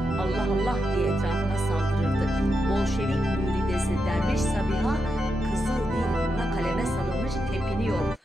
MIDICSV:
0, 0, Header, 1, 2, 480
1, 0, Start_track
1, 0, Tempo, 483092
1, 100, Time_signature, 4, 2, 24, 8
1, 6821, Tempo, 499584
1, 8066, End_track
2, 0, Start_track
2, 0, Title_t, "Pipe organ"
2, 0, Program_c, 0, 19
2, 101, Note_on_c, 0, 31, 77
2, 102, Note_on_c, 0, 43, 79
2, 103, Note_on_c, 0, 76, 76
2, 209, Note_off_c, 0, 76, 0
2, 215, Note_on_c, 0, 71, 64
2, 324, Note_off_c, 0, 71, 0
2, 331, Note_on_c, 0, 76, 59
2, 337, Note_on_c, 0, 79, 65
2, 437, Note_off_c, 0, 76, 0
2, 440, Note_off_c, 0, 79, 0
2, 460, Note_on_c, 0, 55, 73
2, 567, Note_off_c, 0, 55, 0
2, 583, Note_on_c, 0, 83, 96
2, 689, Note_off_c, 0, 83, 0
2, 704, Note_on_c, 0, 71, 67
2, 809, Note_off_c, 0, 71, 0
2, 824, Note_on_c, 0, 79, 67
2, 825, Note_on_c, 0, 76, 66
2, 924, Note_off_c, 0, 79, 0
2, 925, Note_off_c, 0, 76, 0
2, 944, Note_on_c, 0, 55, 61
2, 1037, Note_off_c, 0, 31, 0
2, 1040, Note_off_c, 0, 43, 0
2, 1049, Note_off_c, 0, 55, 0
2, 1056, Note_on_c, 0, 31, 77
2, 1059, Note_on_c, 0, 76, 79
2, 1060, Note_on_c, 0, 43, 71
2, 1166, Note_off_c, 0, 76, 0
2, 1184, Note_on_c, 0, 71, 62
2, 1288, Note_off_c, 0, 71, 0
2, 1299, Note_on_c, 0, 76, 63
2, 1300, Note_on_c, 0, 79, 73
2, 1399, Note_off_c, 0, 76, 0
2, 1400, Note_off_c, 0, 79, 0
2, 1414, Note_on_c, 0, 55, 66
2, 1522, Note_off_c, 0, 55, 0
2, 1535, Note_on_c, 0, 83, 77
2, 1642, Note_off_c, 0, 83, 0
2, 1653, Note_on_c, 0, 71, 63
2, 1761, Note_off_c, 0, 71, 0
2, 1774, Note_on_c, 0, 79, 72
2, 1775, Note_on_c, 0, 76, 62
2, 1877, Note_off_c, 0, 76, 0
2, 1877, Note_off_c, 0, 79, 0
2, 1893, Note_on_c, 0, 55, 58
2, 1985, Note_off_c, 0, 31, 0
2, 1987, Note_off_c, 0, 43, 0
2, 1996, Note_off_c, 0, 55, 0
2, 2012, Note_on_c, 0, 76, 77
2, 2013, Note_on_c, 0, 24, 80
2, 2013, Note_on_c, 0, 36, 84
2, 2121, Note_off_c, 0, 76, 0
2, 2135, Note_on_c, 0, 69, 67
2, 2243, Note_off_c, 0, 69, 0
2, 2257, Note_on_c, 0, 76, 60
2, 2257, Note_on_c, 0, 79, 69
2, 2359, Note_off_c, 0, 76, 0
2, 2360, Note_off_c, 0, 79, 0
2, 2377, Note_on_c, 0, 43, 67
2, 2484, Note_off_c, 0, 43, 0
2, 2498, Note_on_c, 0, 81, 109
2, 2605, Note_off_c, 0, 81, 0
2, 2621, Note_on_c, 0, 69, 68
2, 2727, Note_off_c, 0, 69, 0
2, 2737, Note_on_c, 0, 76, 64
2, 2739, Note_on_c, 0, 79, 70
2, 2839, Note_off_c, 0, 76, 0
2, 2840, Note_off_c, 0, 79, 0
2, 2853, Note_on_c, 0, 43, 62
2, 2959, Note_off_c, 0, 24, 0
2, 2959, Note_off_c, 0, 36, 0
2, 2962, Note_off_c, 0, 43, 0
2, 2978, Note_on_c, 0, 76, 73
2, 2979, Note_on_c, 0, 24, 72
2, 2979, Note_on_c, 0, 36, 75
2, 3084, Note_off_c, 0, 76, 0
2, 3094, Note_on_c, 0, 69, 64
2, 3201, Note_off_c, 0, 69, 0
2, 3213, Note_on_c, 0, 79, 77
2, 3214, Note_on_c, 0, 76, 68
2, 3315, Note_off_c, 0, 79, 0
2, 3316, Note_off_c, 0, 76, 0
2, 3329, Note_on_c, 0, 43, 63
2, 3438, Note_off_c, 0, 43, 0
2, 3447, Note_on_c, 0, 81, 74
2, 3557, Note_off_c, 0, 81, 0
2, 3571, Note_on_c, 0, 69, 62
2, 3679, Note_off_c, 0, 69, 0
2, 3696, Note_on_c, 0, 76, 63
2, 3699, Note_on_c, 0, 79, 70
2, 3798, Note_off_c, 0, 76, 0
2, 3799, Note_off_c, 0, 79, 0
2, 3818, Note_on_c, 0, 43, 57
2, 3908, Note_off_c, 0, 24, 0
2, 3908, Note_off_c, 0, 36, 0
2, 3919, Note_off_c, 0, 43, 0
2, 3939, Note_on_c, 0, 26, 77
2, 3939, Note_on_c, 0, 38, 79
2, 3939, Note_on_c, 0, 72, 76
2, 4046, Note_off_c, 0, 72, 0
2, 4062, Note_on_c, 0, 69, 65
2, 4063, Note_on_c, 0, 62, 60
2, 4168, Note_off_c, 0, 62, 0
2, 4168, Note_off_c, 0, 69, 0
2, 4185, Note_on_c, 0, 72, 57
2, 4188, Note_on_c, 0, 78, 67
2, 4285, Note_off_c, 0, 72, 0
2, 4286, Note_off_c, 0, 78, 0
2, 4307, Note_on_c, 0, 45, 67
2, 4411, Note_off_c, 0, 45, 0
2, 4418, Note_on_c, 0, 81, 101
2, 4527, Note_off_c, 0, 81, 0
2, 4554, Note_on_c, 0, 69, 62
2, 4655, Note_off_c, 0, 69, 0
2, 4671, Note_on_c, 0, 72, 57
2, 4672, Note_on_c, 0, 78, 71
2, 4769, Note_off_c, 0, 72, 0
2, 4769, Note_off_c, 0, 78, 0
2, 4787, Note_on_c, 0, 45, 62
2, 4887, Note_off_c, 0, 45, 0
2, 4906, Note_on_c, 0, 72, 71
2, 4907, Note_on_c, 0, 45, 65
2, 5011, Note_off_c, 0, 72, 0
2, 5012, Note_off_c, 0, 45, 0
2, 5025, Note_on_c, 0, 69, 56
2, 5028, Note_on_c, 0, 62, 57
2, 5130, Note_off_c, 0, 69, 0
2, 5132, Note_off_c, 0, 62, 0
2, 5143, Note_on_c, 0, 72, 61
2, 5144, Note_on_c, 0, 78, 67
2, 5244, Note_off_c, 0, 72, 0
2, 5244, Note_off_c, 0, 78, 0
2, 5260, Note_on_c, 0, 45, 55
2, 5367, Note_off_c, 0, 45, 0
2, 5379, Note_on_c, 0, 81, 67
2, 5486, Note_off_c, 0, 81, 0
2, 5505, Note_on_c, 0, 69, 60
2, 5610, Note_off_c, 0, 69, 0
2, 5616, Note_on_c, 0, 72, 57
2, 5619, Note_on_c, 0, 78, 62
2, 5720, Note_off_c, 0, 72, 0
2, 5721, Note_off_c, 0, 78, 0
2, 5740, Note_on_c, 0, 45, 54
2, 5821, Note_off_c, 0, 26, 0
2, 5822, Note_off_c, 0, 38, 0
2, 5842, Note_off_c, 0, 45, 0
2, 5861, Note_on_c, 0, 71, 72
2, 5863, Note_on_c, 0, 40, 76
2, 5864, Note_on_c, 0, 28, 71
2, 5968, Note_off_c, 0, 71, 0
2, 5983, Note_on_c, 0, 59, 56
2, 5984, Note_on_c, 0, 67, 58
2, 6089, Note_off_c, 0, 59, 0
2, 6090, Note_off_c, 0, 67, 0
2, 6104, Note_on_c, 0, 76, 65
2, 6107, Note_on_c, 0, 71, 57
2, 6205, Note_off_c, 0, 76, 0
2, 6207, Note_off_c, 0, 71, 0
2, 6221, Note_on_c, 0, 47, 64
2, 6328, Note_off_c, 0, 47, 0
2, 6335, Note_on_c, 0, 79, 93
2, 6445, Note_off_c, 0, 79, 0
2, 6459, Note_on_c, 0, 67, 56
2, 6568, Note_off_c, 0, 67, 0
2, 6577, Note_on_c, 0, 76, 64
2, 6579, Note_on_c, 0, 71, 53
2, 6681, Note_off_c, 0, 76, 0
2, 6682, Note_off_c, 0, 71, 0
2, 6696, Note_on_c, 0, 47, 52
2, 6796, Note_off_c, 0, 28, 0
2, 6796, Note_off_c, 0, 40, 0
2, 6801, Note_off_c, 0, 47, 0
2, 6815, Note_on_c, 0, 24, 73
2, 6815, Note_on_c, 0, 36, 72
2, 6815, Note_on_c, 0, 72, 62
2, 6923, Note_off_c, 0, 72, 0
2, 6938, Note_on_c, 0, 67, 58
2, 7044, Note_off_c, 0, 67, 0
2, 7055, Note_on_c, 0, 76, 57
2, 7057, Note_on_c, 0, 72, 52
2, 7158, Note_off_c, 0, 72, 0
2, 7158, Note_off_c, 0, 76, 0
2, 7174, Note_on_c, 0, 43, 49
2, 7282, Note_off_c, 0, 43, 0
2, 7289, Note_on_c, 0, 79, 79
2, 7399, Note_off_c, 0, 79, 0
2, 7409, Note_on_c, 0, 67, 55
2, 7520, Note_off_c, 0, 67, 0
2, 7536, Note_on_c, 0, 76, 57
2, 7538, Note_on_c, 0, 72, 51
2, 7639, Note_off_c, 0, 76, 0
2, 7641, Note_off_c, 0, 72, 0
2, 7660, Note_on_c, 0, 43, 47
2, 7747, Note_off_c, 0, 24, 0
2, 7747, Note_off_c, 0, 36, 0
2, 7762, Note_off_c, 0, 43, 0
2, 7777, Note_on_c, 0, 38, 64
2, 7778, Note_on_c, 0, 26, 64
2, 7779, Note_on_c, 0, 71, 60
2, 7888, Note_off_c, 0, 71, 0
2, 7899, Note_on_c, 0, 62, 49
2, 7900, Note_on_c, 0, 67, 47
2, 8008, Note_off_c, 0, 62, 0
2, 8009, Note_off_c, 0, 67, 0
2, 8013, Note_on_c, 0, 74, 53
2, 8015, Note_on_c, 0, 71, 47
2, 8066, Note_off_c, 0, 26, 0
2, 8066, Note_off_c, 0, 38, 0
2, 8066, Note_off_c, 0, 71, 0
2, 8066, Note_off_c, 0, 74, 0
2, 8066, End_track
0, 0, End_of_file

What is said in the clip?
Allah Allah diye etrafına saldırırdı. Bolşevik müridesi derviş Sabiha kızıl din uğruna kaleme sarılmış tepiniyor.